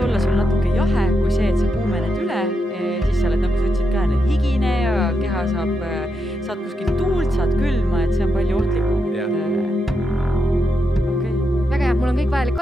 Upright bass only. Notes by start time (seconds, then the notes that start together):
0.02 F1
1.73 G#1
3.02 F1
4.10 C2
6.87 F1
8.59 G#1
9.88 F1
10.96 C2